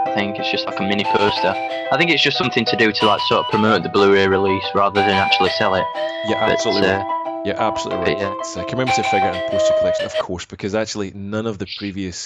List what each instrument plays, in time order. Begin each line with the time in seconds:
0.06 charango E4 G4 C5 E5 G5
0.38 charango E4 C5 E5 G5
0.54 charango E4 C5 G5
0.70 charango E4 C5 E5 G5
1.03 charango E4 C5 E5 G5, pan flute A5
1.19 charango E4 C5 G5, pan flute A5
1.27 pan flute B5
1.35 charango E4 G4 C5 E5 G5, pan flute A5
1.50 pan flute G5 A5
1.68 charango E4 C5 E5 G5, pan flute E5
1.85 charango E4 C5 G5
2.01 charango B4 D#5 F#5
2.34 charango B4 D#5 F#5
2.49 charango D#5 F#5
2.67 charango B4 D#5 F#5
2.99 charango B4 D#5 F#5, pan flute B5
3.17 charango D#5 F#5, pan flute B5
3.33 charango B4 D#5 F#5
3.51 pan flute A5
3.65 charango B4 D#5 F#5, pan flute F#5
3.82 charango D#5 F#5
3.98 charango G4 B4 D5 G5 B5
4.31 charango B4 D5 G5 B5
4.47 charango B4 D5 B5
4.63 charango B4 D5 G5 B5
4.96 charango B4 D5 G5 B5, pan flute G5
5.12 charango B4 D5 B5, pan flute G5
5.29 charango G4 B4 D5 G5 B5
5.45 pan flute E5
5.61 charango B4 D5 G5 B5
5.78 charango B4 D5 B5
5.94 charango E4 E5 G5 B5, pan flute D#5
6.09 pan flute E5
6.28 charango E4 E5 G5 B5
6.43 charango E4 E5 B5
6.59 charango E4 G4 E5 G5 B5
6.92 charango E4 E5 G5 B5
7.09 charango E4 E5 B5
7.25 charango E4 E5 G5 B5
7.58 charango E4 E5 G5 B5
7.75 charango E4 E5 B5
7.90 charango E4 G4 C5 E5 C6
8.23 charango E4 C5 E5 C6
8.39 charango E4 E5 C6
8.56 charango E4 C5 E5 C6
8.87 charango E4 C5 E5 C6, pan flute G5
9.03 charango E4 E5 C6, pan flute G5
9.21 charango E4 G4 C5 E5 C6
9.33 pan flute E5
9.50 charango C5, pan flute D#5
9.55 charango E4 E5 C6
9.71 charango E4 E5 C6
9.86 charango B4 D#5 F#5
9.99 pan flute D5
10.14 charango B4, pan flute D#5
10.18 charango D#5